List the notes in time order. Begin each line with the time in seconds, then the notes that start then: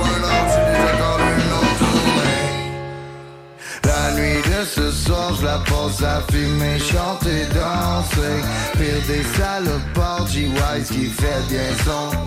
Already playing: C#5
0.05 A#1, kick, cross-stick
0.30 F4 G#4 C#5 F5, cross-stick, closed hi-hat
0.49 B1 D#5
0.73 D#4 F#4 B4, closed hi-hat
0.93 F#1, kick, cross-stick
1.18 D#4 F#4 B4, closed hi-hat
1.36 B1, snare
1.62 D#4 F#4 B4, snare
1.81 B1, kick, snare
1.93 snare
2.04 D#4 F#4 B4, snare
2.15 snare
2.23 C#2 F4 G#4 C#5, kick, floor tom, ride bell
2.27 C#5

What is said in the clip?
De ce soir, je la passe à fumer, chanter, danser. Pire des salopards, G-Wise qui fait bien son